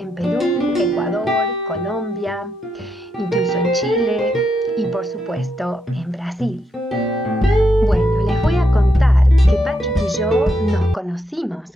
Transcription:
Already playing: G2 D3 G4
0.20 G2 D4
0.40 F4
0.56 B3
0.60 D4
0.73 G2 F4
0.92 G4
1.06 F4
1.24 G2 G4
1.75 G2
2.26 G2
2.63 F4
2.79 G2
3.14 G4
3.31 C3 A#4
3.49 G4
3.65 C5
3.81 C3 A#4
4.00 G4
4.18 C5
4.33 C3 A#4
4.67 E4
4.84 C3
5.18 E4
5.36 C3
5.87 C3
6.39 C3
6.74 C4
6.91 A#2 G4
7.25 A2
7.41 G1 G2 A4
7.92 A1 G2
7.96 B4
8.29 G4
8.43 B1 G2
8.95 C2 G2
9.31 E4
9.38 G4
9.45 D2 G3 D5
9.80 B4
9.95 E2 G3 D5
10.14 B4
10.31 A4
10.46 F2 G3 G4
10.68 A4
10.81 G4

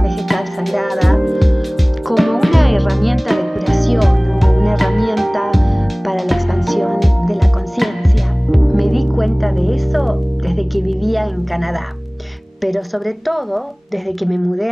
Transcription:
Already playing: F3 G3 A#3 D4 G5
0.17 closed hi-hat, shaker
0.28 cross-stick, closed hi-hat, shaker
0.54 shaker
0.66 C5, closed hi-hat, shaker
0.90 closed hi-hat, shaker
1.01 D#3 G3, kick, closed hi-hat, shaker
1.06 A#3 D4
1.27 shaker
1.42 kick, closed hi-hat
1.64 closed hi-hat, shaker
1.77 kick, closed hi-hat, shaker
2.03 shaker
2.17 D4 D5, snare, closed hi-hat
2.41 snare, shaker
2.53 C2 D#3 A#3 C4 C5 D5, kick, closed hi-hat
2.90 closed hi-hat
3.18 closed hi-hat
3.28 D#4 D#5, cross-stick, closed hi-hat
3.55 muted fretless electric bass stroke
3.66 A#1 D#3 A#3 D4 G4 G5, closed hi-hat
4.01 G4 G5, kick, closed hi-hat
4.41 A#4 A#5, kick, closed hi-hat
4.79 A#4 A#5, cross-stick, closed hi-hat
5.17 G4 G5, closed hi-hat
5.53 G1 F3 A#3 D4, kick, closed hi-hat
5.90 closed hi-hat
6.19 closed hi-hat
6.29 F1 F4 F5, cross-stick, closed hi-hat
6.67 F3 A#3 D4 A#4 A#5, closed hi-hat
7.02 kick, closed hi-hat
7.42 kick, closed hi-hat
7.79 cross-stick, closed hi-hat
8.05 kick
8.17 B1, closed hi-hat
8.48 D#3
8.52 C2 G3, kick
8.57 A#3
8.61 D4

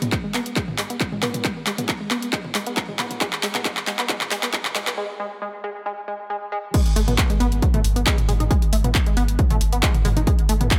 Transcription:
0.02 B3, closed hi-hat, mid tom
0.12 kick, clap, closed hi-hat
0.24 G#3
0.34 B3, clap, open hi-hat
0.46 closed hi-hat
0.56 G#3, kick, clap, closed hi-hat
0.68 mid tom
0.78 G#3, clap, open hi-hat
0.90 B3, closed hi-hat
1.00 kick, clap, closed hi-hat
1.12 G#3, mid tom
1.23 B3, clap, mid tom, open hi-hat
1.34 closed hi-hat, mid tom
1.45 G#3, kick, clap, closed hi-hat
1.67 G#3, clap, open hi-hat
1.78 B3, closed hi-hat, mid tom
1.89 kick, clap, closed hi-hat
2.01 G#3
2.11 B3, clap, open hi-hat
2.22 closed hi-hat
2.33 G#3, kick, clap, closed hi-hat
2.44 mid tom
2.55 G#3, clap, open hi-hat
2.67 B3, closed hi-hat
2.77 kick, clap, closed hi-hat
2.89 G#3, mid tom
2.99 B3, clap, mid tom, open hi-hat
3.11 closed hi-hat, mid tom
3.21 G#3, kick, clap, closed hi-hat
3.33 clap
3.43 G#3, clap, open hi-hat
3.55 B3, clap, closed hi-hat, mid tom
3.65 G#3, kick, clap, closed hi-hat
3.77 clap
3.87 G#3, clap, open hi-hat
3.99 B3, clap, closed hi-hat
4.09 G#3, kick, clap, closed hi-hat
4.21 clap, mid tom
4.31 G#3, clap, open hi-hat
4.43 B3, clap, closed hi-hat
4.53 G#3, kick, clap, closed hi-hat
4.65 clap, mid tom
4.75 G#3, clap, mid tom, open hi-hat
4.87 B3, clap, closed hi-hat, mid tom
4.98 G#3
5.20 G#3
5.42 G#3
5.64 G#3
5.86 G#3
6.08 G#3
6.30 G#3
6.52 G#3
6.74 G#3, kick, closed hi-hat, crash
6.86 G#1, closed hi-hat
6.96 G#1 A3, open hi-hat
7.08 G#1 B3, closed hi-hat, mid tom
7.18 kick, clap, closed hi-hat
7.30 G#1 G#3, closed hi-hat
7.40 G#1 B3, open hi-hat
7.52 G#1, closed hi-hat
7.62 F#3, kick, closed hi-hat
7.74 G#1 A3, closed hi-hat, mid tom
7.84 G#1, open hi-hat
7.96 G#1 B3, closed hi-hat
8.06 G#3, kick, clap, closed hi-hat
8.18 G#1, closed hi-hat, mid tom
8.28 G#1 G#3, mid tom, open hi-hat
8.40 G#1 D#4, closed hi-hat, mid tom
8.51 G#3, kick, closed hi-hat
8.62 G#1, closed hi-hat
8.73 G#1 A3, open hi-hat
8.84 G#1 B3, closed hi-hat, mid tom
8.95 kick, clap, closed hi-hat
9.06 G#1 G#3, closed hi-hat
9.17 G#1 B3, open hi-hat
9.28 G#1, closed hi-hat
9.39 F#3, kick, closed hi-hat
9.50 G#1 A3, closed hi-hat, mid tom
9.61 G#1, open hi-hat
9.73 G#1 B3, closed hi-hat
9.83 G#3, kick, clap, closed hi-hat
9.94 G#1, closed hi-hat, mid tom
10.05 G#1 G#3, mid tom, open hi-hat
10.17 G#1 D#4, closed hi-hat, mid tom
10.27 G#3, kick, closed hi-hat
10.39 G#1, closed hi-hat
10.49 G#1 A3, open hi-hat
10.61 G#1 B3, closed hi-hat, mid tom
10.71 kick, clap, closed hi-hat

